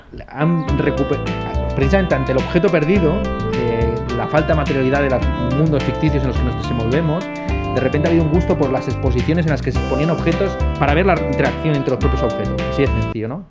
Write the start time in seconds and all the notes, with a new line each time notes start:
0.41 C4
0.67 C2 C3 G3 B3 C4 E4, kick, closed hi-hat
0.72 B4
0.84 C5
0.97 G4, closed hi-hat
1.13 A1 B4, closed hi-hat
1.25 C3 G3 B3 E4 A4, snare, closed hi-hat
1.41 closed hi-hat
1.53 B1 D5, kick, closed hi-hat
1.70 closed hi-hat
1.80 C2 C3 G3 B3 G4, kick, closed hi-hat
1.85 E4
2.10 C2 F4, closed hi-hat
2.26 closed hi-hat
2.38 E4 E5, snare, closed hi-hat
2.68 C4, closed hi-hat
2.83 closed hi-hat
2.93 C2 C3 G3 A3 C4 E4, kick, closed hi-hat
2.98 E4 A4
3.11 C5
3.24 G4, closed hi-hat
3.39 A1 A4, closed hi-hat
3.51 C3 G3 A3 E4 A4, snare, closed hi-hat
3.67 closed hi-hat
3.80 C2 A4, kick, closed hi-hat
3.96 closed hi-hat
4.06 C3 G3 A3, closed hi-hat
4.10 E4 G4
4.37 C2 F4, closed hi-hat
4.52 kick, closed hi-hat
4.64 A1 E4, snare, closed hi-hat
4.93 C#2 C4, closed hi-hat
5.10 closed hi-hat
5.20 D2 D3 F3 C4 D4 E4, kick, closed hi-hat
5.25 C5
5.38 D5
5.51 G4, closed hi-hat
5.66 B1 C5, closed hi-hat
5.77 D3 F3 C4 E4 A4, snare, closed hi-hat
5.95 closed hi-hat
6.07 C2 D5, kick, closed hi-hat
6.24 closed hi-hat
6.33 D2 D3 F3 C4 G4, kick, closed hi-hat
6.38 E4
6.64 D2 F4, closed hi-hat
6.80 closed hi-hat
6.92 E4 E5, snare, closed hi-hat
7.21 D4, closed hi-hat
7.36 closed hi-hat
7.46 G1 G2 D3 F3 C4 D4, kick, closed hi-hat
7.51 F4 G4
7.64 F5, closed hi-hat
7.77 G4, closed hi-hat
7.92 F1 E4 D5, closed hi-hat
8.04 D3 F3 C4 D4, snare, closed hi-hat
8.20 closed hi-hat
8.34 A1 D4 D5, kick, closed hi-hat
8.50 closed hi-hat
8.56 D3 D4
8.62 F3 C4 D4, closed hi-hat
8.77 closed hi-hat
8.90 G1, closed hi-hat
9.05 kick, closed hi-hat
9.18 E1, snare, closed hi-hat
9.35 closed hi-hat
9.47 B1, snare, closed hi-hat
9.62 closed hi-hat
9.72 C2 C3 G3 B3 C4 E4 G4, kick, closed hi-hat, crash
9.77 A#4
9.84 C5
9.91 D5
10.03 G3 B3 E4, closed hi-hat
10.18 C2 C5, closed hi-hat
10.30 C3 G3 B3 E4 G4, snare, closed hi-hat
10.46 closed hi-hat
10.58 D2 G3 B3 E4, kick, closed hi-hat
10.75 closed hi-hat
10.87 C2 C3 G3 B3 E4, kick, closed hi-hat
11.16 D2 G3 B3 D4 E4 B4, closed hi-hat
11.33 closed hi-hat
11.44 C3 G3 B3 E4 E5, snare, closed hi-hat
11.73 G3 B3 E4, closed hi-hat
11.89 closed hi-hat
11.98 C2 C3 G3 C4 E4, kick, closed hi-hat
12.02 G3 A3 E4 G4 A4
12.18 D5
12.30 G3 A3 E4, closed hi-hat
12.44 C2 C5, closed hi-hat
12.58 C3 G3 A3 E4 G4, snare, closed hi-hat
12.73 closed hi-hat
12.86 A1 G3 A3 E4, kick, closed hi-hat
13.02 closed hi-hat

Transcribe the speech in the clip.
han recuperado, precisamente ante el objeto perdido, de la falta de materialidad de los mundos ficticios en los que nos desenvolvemos, de repente ha habido un gusto por las exposiciones en las que se exponían objetos para ver la interacción entre los propios objetos, así de sencillo, ¿no?